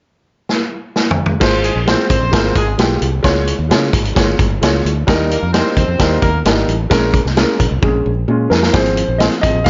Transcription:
0.49 snare
0.96 snare
1.11 floor tom
1.26 floor tom
1.40 fingered electric bass G#1, upright piano G#3 F4 C5, kick, snare, crash
1.63 horn section G#3 G#4, closed hi-hat
1.76 fingered electric bass A#1
1.86 upright piano G#3 F4 C5, horn section C4 C5, snare, closed hi-hat
2.10 fingered electric bass G#1, horn section C4 C5, kick, closed hi-hat
2.21 fingered electric bass A#1
2.31 fingered electric bass G#1, upright piano G#3 F4 A#4, kick, snare, closed hi-hat
2.56 fingered electric bass G#1, horn section G#3 G#4, kick, closed hi-hat
2.78 fingered electric bass B1, upright piano G#3 F4 G4, snare, closed hi-hat
3.02 fingered electric bass C2, closed hi-hat
3.23 fingered electric bass C#2, upright piano G#3 F4 C#5, kick, snare, closed hi-hat
3.47 closed hi-hat
3.59 fingered electric bass D#2
3.69 fingered electric bass C#3, upright piano G#3 F4 C#5, snare, closed hi-hat
3.93 fingered electric bass G#1, kick, closed hi-hat
4.05 closed hi-hat
4.15 fingered electric bass G1, upright piano G#3 F4 C#5, kick, snare, closed hi-hat
4.39 fingered electric bass G1, kick, closed hi-hat
4.61 fingered electric bass C#2, upright piano G#3 F4 C#5, snare, closed hi-hat
4.85 fingered electric bass D2, closed hi-hat
5.07 fingered electric bass D#2, upright piano G3 D#4 A#4, kick, snare, closed hi-hat
5.30 horn section A#3 A#4, closed hi-hat
5.42 fingered electric bass F2
5.53 upright piano G3 D#4 A#4, horn section C4 C5, snare, closed hi-hat
5.76 fingered electric bass D#2, horn section C4 C5, kick, closed hi-hat
5.88 fingered electric bass F2
5.99 fingered electric bass D#2, upright piano G3 D#4 A#4, kick, snare, closed hi-hat
6.22 fingered electric bass D#2, horn section A#3 A#4, kick, closed hi-hat
6.45 fingered electric bass G#1, upright piano G3 D#4 A#4, snare, closed hi-hat
6.68 fingered electric bass A1, closed hi-hat
6.90 fingered electric bass A#1, upright piano G#3 C#4 A#4, kick, snare, closed hi-hat
7.14 kick, closed hi-hat
7.25 fingered electric bass C2, snare
7.36 upright piano G#3 C#4 A#4, snare, closed hi-hat
7.60 fingered electric bass A#1, kick, closed hi-hat
7.71 fingered electric bass C2
7.82 fingered electric bass A#1, upright piano G#3 C#4 G#4, kick
8.06 fingered electric bass A#1
8.28 fingered electric bass A#2, upright piano G#3 C#4 F4
8.50 fingered electric bass F2, grand piano A#4, snare
8.63 snare
8.73 fingered electric bass G#1, upright piano F3 C4 G#4, grand piano C5, kick, snare, closed hi-hat
8.86 closed hi-hat
8.97 closed hi-hat
9.08 fingered electric bass A#1
9.18 upright piano F3 C4 G#4, grand piano D#5, snare, closed hi-hat
9.32 closed hi-hat
9.41 fingered electric bass G#1, upright piano F3 C4 G#4, grand piano D#5, kick, closed hi-hat
9.55 fingered electric bass A#1
9.64 fingered electric bass G#1, upright piano F3 C4, grand piano F5, kick, snare, closed hi-hat

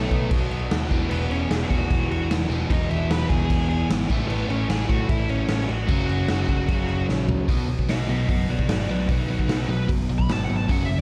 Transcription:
Already playing: distorted electric guitar B2 F#3 B3, lead electric guitar A3 A4
0.11 picked electric bass B1, kick, crash
0.31 picked electric bass B1, distorted electric guitar B2 F#3, kick, crash
0.35 distorted electric guitar B3
0.51 picked electric bass B1, crash
0.71 picked electric bass D#2, snare, crash
0.90 picked electric bass E1, distorted electric guitar E2 B2 E3, kick, crash
1.09 picked electric bass E1, lead electric guitar B3 B4, crash
1.31 picked electric bass E1, lead electric guitar C#4 C#5, crash
1.50 picked electric bass E1, lead electric guitar G#4 G#5, snare, crash
1.69 picked electric bass E1, distorted electric guitar E2 B2 E3, lead electric guitar F#4 F#5, kick, crash
1.91 picked electric bass E1, kick, crash
2.10 picked electric bass E1, lead electric guitar F#4 F#5, crash
2.30 picked electric bass E1, snare, crash
2.48 picked electric bass E1, distorted electric guitar E2 B2, crash
2.53 distorted electric guitar E3
2.70 picked electric bass E1, lead electric guitar D#4 D#5, kick, crash
2.90 picked electric bass E1, lead electric guitar E4 E5, crash
3.10 picked electric bass E1, lead electric guitar B4 B5, snare, crash
3.29 picked electric bass E1, distorted electric guitar E2 B2 E3, lead electric guitar G#4 G#5, kick, crash
3.50 picked electric bass E1, kick, crash
3.69 picked electric bass E1, lead electric guitar G#4 G#5, crash
3.89 picked electric bass G#1, snare, crash
4.09 picked electric bass A1, distorted electric guitar A2 E3 A3, kick, crash
4.28 picked electric bass A1, lead electric guitar B3 B4, crash
4.49 picked electric bass A1, lead electric guitar C#4 C#5, crash
4.69 picked electric bass A1, lead electric guitar G#4 G#5, snare, crash
4.89 picked electric bass A1, distorted electric guitar A2 E3 A3, lead electric guitar F#4 F#5, kick, crash
5.09 picked electric bass A1, lead electric guitar E4 E5, kick, crash
5.29 picked electric bass A1, lead electric guitar C#4 C#5, crash
5.48 picked electric bass A1, snare, crash
5.69 picked electric bass A1, lead electric guitar F#4 F#5, crash
5.87 picked electric bass F#1, distorted electric guitar F#2 C#3 F#3, kick, crash
6.09 picked electric bass F#1, crash
6.28 picked electric bass F#1, snare, crash
6.49 picked electric bass F#1, kick, crash
6.67 picked electric bass F#1, distorted electric guitar F#2 C#3, kick, crash
6.72 distorted electric guitar F#3
6.88 picked electric bass F#1, crash
7.09 picked electric bass A#1, snare
7.29 floor tom
7.48 picked electric bass B1, distorted electric guitar B2 F#3 B3, kick, open hi-hat
7.69 picked electric bass B1, distorted electric guitar B2 F#3
7.79 kick
7.89 picked electric bass B1, distorted electric guitar B2 F#3, lead electric guitar D#5 F#5, snare, open hi-hat
8.08 picked electric bass B1, distorted electric guitar B2 F#3, lead electric guitar D#5 F#5
8.29 picked electric bass F#1, distorted electric guitar B2 F#3, lead electric guitar D#5 F#5, kick, open hi-hat
8.48 picked electric bass B1, distorted electric guitar B2 F#3, lead electric guitar B4 D5
8.59 kick
8.68 picked electric bass G#1, distorted electric guitar B2 F#3, lead electric guitar B4, snare, open hi-hat
8.72 lead electric guitar D5
8.88 picked electric bass B1, distorted electric guitar B2 F#3, lead electric guitar B4 D5
9.08 picked electric bass B1, distorted electric guitar B2 F#3, overdriven electric guitar B3, lead electric guitar D#4 B4, kick, open hi-hat
9.29 picked electric bass B1, distorted electric guitar B2 F#3, lead electric guitar D#4 B4
9.39 kick
9.48 picked electric bass B1, distorted electric guitar B2 F#3, lead electric guitar D#4 B4, snare, open hi-hat
9.68 picked electric bass B1, distorted electric guitar B2 F#3, lead electric guitar B4
9.88 picked electric bass F#1, distorted electric guitar B2 F#3, kick, open hi-hat
10.09 picked electric bass B1, distorted electric guitar B2 F#3
10.18 lead electric guitar B5, kick
10.29 picked electric bass G#1, distorted electric guitar B2 F#3, lead electric guitar A5, snare, open hi-hat
10.44 lead electric guitar F#5
10.50 picked electric bass G#1, distorted electric guitar B2 F#3
10.57 lead electric guitar A5
10.69 picked electric bass F#1, distorted electric guitar F#2 C#3 F#3, lead electric guitar F#5, kick, open hi-hat
10.85 lead electric guitar E5
10.89 picked electric bass F#1, distorted electric guitar F#2 C#3

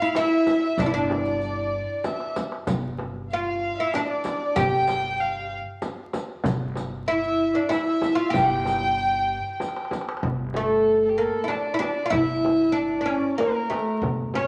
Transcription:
Already playing: violin section F5, violin F5
0.02 oud E4
0.15 oud E4, violin section E5, violin E5, riq, darbuka tek, frame drum
0.47 riq, darbuka tek, frame drum
0.63 violin E5
0.78 upright bass G1, oud D4, violin section D5, violin D5, riq, darbuka dum, frame drum
0.86 oud E4
0.93 oud D4, violin section D5, violin D5
1.10 darbuka tek, frame drum
1.25 riq
1.42 riq, darbuka ka
2.04 violin E5, riq, darbuka tek, frame drum
2.20 darbuka ka
2.36 riq, darbuka tek, frame drum
2.52 darbuka ka
2.67 upright bass G1, riq, frame drum, darbuka dum
2.99 darbuka tek, frame drum
3.30 oud F4, violin section F5, violin F5, riq, darbuka ka
3.78 oud E4, violin section E5
3.93 oud D4, violin section D5, violin D5, riq, darbuka tek, frame drum
4.24 riq, darbuka tek, frame drum
4.56 upright bass G1, oud G4, violin G5, violin section G5, riq, frame drum, darbuka dum
4.87 riq, darbuka tek, frame drum
5.20 violin F5, riq, darbuka ka
5.82 riq, darbuka tek, frame drum
6.13 riq, darbuka tek, frame drum
6.44 upright bass G1, riq, frame drum, darbuka dum
6.76 riq, darbuka tek, frame drum
7.08 oud E4, violin E5, violin section E5, riq
7.55 oud D4, violin section D5, violin D5
7.69 oud E4, violin section E5, violin E5, riq, darbuka tek, frame drum
8.02 riq, darbuka tek, frame drum
8.15 oud F4, violin F5
8.30 upright bass G1, oud G4, violin section G5, frame drum, darbuka dum
8.35 violin G5, riq
8.65 riq, darbuka tek, frame drum
8.82 darbuka ka
8.99 riq
9.60 riq, darbuka tek, frame drum
9.68 darbuka ka
9.76 darbuka tek
9.85 darbuka ka
9.91 riq, darbuka tek, frame drum
10.01 darbuka ka
10.09 darbuka tek
10.17 darbuka ka
10.23 upright bass G1, frame drum, darbuka dum
10.54 oud A3, violin A4, darbuka tek, frame drum
11.04 violin A4
11.09 violin G4
11.17 oud A#3, violin A4
11.44 oud D4 E4
11.49 violin D5, darbuka tek, frame drum
11.74 oud E4
11.79 oud D4, darbuka tek, frame drum
11.83 violin D5
12.06 oud F4
12.10 upright bass G1, oud E4, frame drum, darbuka dum
12.15 violin E5
12.45 darbuka tek, frame drum
12.72 oud D4
12.76 violin D5
13.01 oud D4
13.06 oud C#4
13.38 oud A#3, violin A#4, darbuka tek, frame drum
13.70 oud A3, darbuka tek, frame drum
14.02 upright bass G1, frame drum, darbuka dum
14.34 oud C#4, violin C#5, frame drum

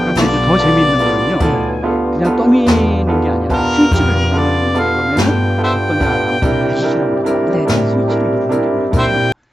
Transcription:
Already playing: fingered electric bass A1, tonewheel organ B3 D4 F4 G4, harmonica G5
0.15 fingered electric bass B1, upright piano B3 F4 A4, snare, closed hi-hat
0.20 harmonica D5
0.58 upright piano B3 F4 A4
0.99 upright piano B3 F4 A4, closed hi-hat
1.40 fingered electric bass D2, tonewheel organ F#3 B3 D#4 G#5, upright piano B3 F4 A4, kick, closed hi-hat
1.81 tonewheel organ B3 D4 F4 G4, upright piano B3 F4 A4
2.24 upright piano B3 F4 A4, closed hi-hat
2.66 fingered electric bass E2, upright piano B3 F4 A4, snare, closed hi-hat
3.07 upright piano B3 F4 A4
3.50 upright piano B3 F4 A5, harmonica A#4, kick, closed hi-hat
3.91 fingered electric bass F2, upright piano B3 F4 G4, kick, closed hi-hat
4.32 upright piano B3 F4 A4
4.38 harmonica D5
4.74 upright piano B3 F4 A4, closed hi-hat
4.79 harmonica F5
5.16 fingered electric bass G2, upright piano B3 F4 A4, snare, closed hi-hat
5.21 harmonica G5
5.58 upright piano B3 F4 A4
5.63 harmonica C5 E5 G5
5.99 upright piano B3 F4 A4, kick, closed hi-hat
6.42 fingered electric bass C3, tonewheel organ G3 C4 E4 G4, upright piano D4 E4 A#4, kick, closed hi-hat
6.82 upright piano D4 E4 A#4
7.24 upright piano D4 E4 A#4, closed hi-hat
7.65 fingered electric bass A2, upright piano D4 E4 A#4, closed hi-hat
7.69 snare
8.08 upright piano D4 E4 A#4
8.49 upright piano D4 E4 A#4, closed hi-hat
8.91 fingered electric bass A#2, upright piano D4 E4 A#4, kick, closed hi-hat
8.98 harmonica C5 E5 G5

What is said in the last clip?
예, 그런데 이제 더 재미있는 거는요. 예. 그냥 떠미는 게 아니라 스위치를 누르는 거면은 어떠냐라고 다시 실험을 했는데 네네. 스위치를 누르는 경우에는요